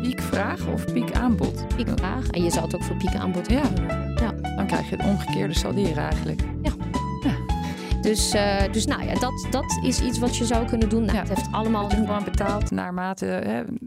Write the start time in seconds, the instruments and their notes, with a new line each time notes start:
Already playing: tine electric piano F#3 D4 E4 A4 B4, grand piano E5
0.05 muted clean electric guitar stroke, closed hi-hat
0.18 fretless electric bass E2, clean electric guitar F#3 B3 D4 A4
0.32 fretless electric bass F#2, grand piano D5, snare, closed hi-hat
0.47 muted clean electric guitar stroke
0.60 fretless electric bass E2, clean electric guitar F#3 B3 D4 B4, closed hi-hat
0.74 muted clean electric guitar stroke
0.87 fretless electric bass E3, muted clean electric guitar stroke, closed hi-hat
1.01 clean electric guitar F#3 B3 D4 B4
1.15 clean electric guitar F#3 B3 D4 A4, tine electric piano F#3 D4 E4 B4, kick, closed hi-hat
1.29 fretless electric bass E2, muted clean electric guitar stroke, snare
1.42 fretless electric bass G1, tine electric piano G3 A#3 F4 A4, muted clean electric guitar stroke, snare, closed hi-hat
1.57 clean electric guitar F3 A#3 D4 A4
1.70 fretless electric bass F1, clean electric guitar F3 A#3 D4 A4, kick, closed hi-hat
1.84 muted clean electric guitar stroke
1.97 fretless electric bass F#1, clean electric guitar E3 A3 C#4 G#4, tine electric piano F#3 A3 E4 G#4, kick, closed hi-hat
2.12 muted clean electric guitar stroke
2.25 muted clean electric guitar stroke, kick, closed hi-hat
2.39 fretless electric bass A1, clean electric guitar E3 A3 C#4 G#4
2.52 fretless electric bass C#2, grand piano A5, snare, closed hi-hat
2.67 muted clean electric guitar stroke
2.80 fretless electric bass B1, clean electric guitar E3 A3 C#4 A4, closed hi-hat
2.95 muted clean electric guitar stroke
3.07 fretless electric bass F#2, grand piano F#5, muted clean electric guitar stroke, kick, closed hi-hat
3.22 clean electric guitar E3 A3 C#4 A4
3.35 clean electric guitar E3 A3 C#4 G#4, tine electric piano F#3 A3 E4 G#4, closed hi-hat
3.50 fretless electric bass C#2, muted clean electric guitar stroke, kick, snare
3.62 fretless electric bass A1, tine electric piano G3 C#4 E4 A4, muted clean electric guitar stroke, snare, closed hi-hat
3.77 clean electric guitar G3 C#4 E4 A4, kick
3.89 fretless electric bass C#2, clean electric guitar G3 C#4 E4 A4, grand piano E5, closed hi-hat
4.05 muted clean electric guitar stroke
4.17 fretless electric bass D2, tine electric piano F#3 D4 E4 B4, clean electric guitar F#3 B3 E4 A4, grand piano D5, kick, closed hi-hat
4.33 muted clean electric guitar stroke
4.44 grand piano F#5, muted clean electric guitar stroke, closed hi-hat
4.60 fretless electric bass E2, clean electric guitar F#3 B3 E4 A4
4.72 fretless electric bass D2, grand piano A5, muted clean electric guitar stroke, snare, closed hi-hat
4.88 muted clean electric guitar stroke
5.00 fretless electric bass D2, clean electric guitar F#3 B3 E4 B4, grand piano F#5, open hi-hat
5.15 muted clean electric guitar stroke
5.27 fretless electric bass D3, grand piano A5, muted clean electric guitar stroke, closed hi-hat
5.43 muted clean electric guitar stroke
5.56 tine electric piano F#3 D4 E4 B4, clean electric guitar F#3 B3 E4 A4, kick, closed hi-hat
5.70 fretless electric bass B2, muted clean electric guitar stroke, snare
5.83 fretless electric bass B1, tine electric piano F#3 B3 D#4 A4, muted clean electric guitar stroke, snare, closed hi-hat
5.98 clean electric guitar F#3 B3 D#4 A4
6.11 fretless electric bass D#2, clean electric guitar F#3 B3 D#4 A4, kick, open hi-hat
6.25 muted clean electric guitar stroke
6.38 fretless electric bass E1, clean electric guitar F#3 B3 D4 A4, tine electric piano F#3 D4 E4 A4, kick, closed hi-hat
6.53 muted clean electric guitar stroke
6.67 muted clean electric guitar stroke, kick, closed hi-hat
6.80 fretless electric bass A1, clean electric guitar F#3 B3 D4 A4, snare
6.94 fretless electric bass C#2, grand piano B5, muted clean electric guitar stroke, snare, closed hi-hat
7.08 muted clean electric guitar stroke
7.22 fretless electric bass B1, clean electric guitar F#3 B3 D4 B4, closed hi-hat
7.36 muted clean electric guitar stroke
7.49 fretless electric bass E2, grand piano G#5, muted clean electric guitar stroke, kick, closed hi-hat
7.63 clean electric guitar F#3 B3 D4 B4
7.77 clean electric guitar F#3 B3 D4 A4, tine electric piano F#3 D4 E4 A4, closed hi-hat
7.91 fretless electric bass B1, muted clean electric guitar stroke, kick, snare
8.04 tine electric piano F#3 D4 E4 A4, muted clean electric guitar stroke, snare, closed hi-hat
8.18 clean electric guitar F#3 B3 D4 A4, kick
8.32 fretless electric bass D#1, clean electric guitar F#3 B3 D4 A4, grand piano F#5, closed hi-hat
8.46 muted clean electric guitar stroke
8.60 fretless electric bass E1, clean electric guitar F#3 B3 D4 A4, tine electric piano F#3 D4 E4 A4, kick, closed hi-hat
8.74 muted clean electric guitar stroke
8.87 muted clean electric guitar stroke, closed hi-hat
9.01 fretless electric bass E1, clean electric guitar F#3 B3 D4 A4, snare
9.15 fretless electric bass F#1, grand piano B5, snare, closed hi-hat
9.29 muted clean electric guitar stroke
9.43 fretless electric bass E1, clean electric guitar F#3 B3 D4 B4, closed hi-hat
9.57 muted clean electric guitar stroke
9.63 grand piano B5
9.70 fretless electric bass E2, grand piano A5, muted clean electric guitar stroke, closed hi-hat
9.84 clean electric guitar F#3 B3 D4 B4
9.98 clean electric guitar F#3 B3 D4 A4, tine electric piano F#3 D4 E4 A4, kick, closed hi-hat
10.12 fretless electric bass A1, muted clean electric guitar stroke
10.26 fretless electric bass G1, tine electric piano G3 A#3 F4 A4, muted clean electric guitar stroke, snare, closed hi-hat
10.40 clean electric guitar F3 A#3 D4 A4
10.53 fretless electric bass F1, clean electric guitar F3 A#3 D4 A4, grand piano G5, kick, closed hi-hat
10.68 muted clean electric guitar stroke
10.81 fretless electric bass F#1, clean electric guitar E3 A3 C#4 G#4, tine electric piano F#3 A3 E4 G#4, kick, closed hi-hat
10.95 muted clean electric guitar stroke
11.09 muted clean electric guitar stroke, kick, closed hi-hat
11.23 fretless electric bass A1, clean electric guitar E3 A3 C#4 G#4, snare
11.36 fretless electric bass C#2, grand piano A5, snare, closed hi-hat
11.50 muted clean electric guitar stroke
11.64 fretless electric bass B1, clean electric guitar E3 A3 C#4 A4, closed hi-hat
11.78 muted clean electric guitar stroke
11.91 fretless electric bass F#2, grand piano F#5, muted clean electric guitar stroke, kick, closed hi-hat
12.06 clean electric guitar E3 A3 C#4 A4
12.19 clean electric guitar E3 A3 C#4 G#4, tine electric piano F#3 A3 E4 F#4, closed hi-hat
12.33 fretless electric bass C#2, muted clean electric guitar stroke, kick
12.40 grand piano D#5
12.46 fretless electric bass A1, tine electric piano G3 C#4 E4 A4, grand piano E5, muted clean electric guitar stroke, snare, closed hi-hat
12.61 clean electric guitar G3 C#4 E4 A4, kick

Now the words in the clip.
piekvraag of piekaanbod? piekvraag. En je zou het ook voor piekaanbod Ja. kunnen doen. Ja. Dan krijg je het omgekeerde salderen eigenlijk. Dus, eh, dus nou ja, dat, dat is iets wat je zou kunnen doen. Nou, Ja. Het heeft allemaal Dat je gewoon betaalt naar mate, hè,